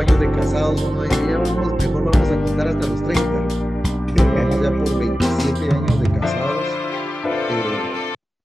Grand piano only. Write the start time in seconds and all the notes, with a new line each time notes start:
Already playing: C4 F4 A4 C5
0.07 C4 D4 F#4 A4
1.09 C4 D4 F#4 A4
2.12 G2 A#3 D4 G4 A4
2.21 A#4
3.14 A#3 D4 G4 A#4
4.18 C3 C4 E4 G4 B4
4.26 C5
5.21 C4 E4 G4 A#4
6.22 D3 F3 D4 C5 E5
7.23 D4 F4 B4 E5
7.32 C5